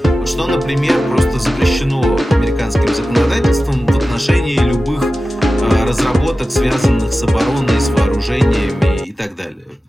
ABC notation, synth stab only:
X:1
M:4/4
L:1/16
Q:"Swing 16ths" 1/4=106
K:Bbm
V:1 name="Synth stab"
[CF=A]3 [CFA]3 [CFA]2 [CFA] z2 [CFA] z2 [CFA] z | [DAB]3 [DAB]3 [DAB]2 [DAB] z2 [DAB] z2 [DAB] z | [CFA]3 [CFA]3 [CFA]2 [CFA] z2 [CFA] z2 [CFA] z | [DAB]3 [DAB]3 [DAB]2 [DAB] z2 [DAB]3 [DAB]2 |]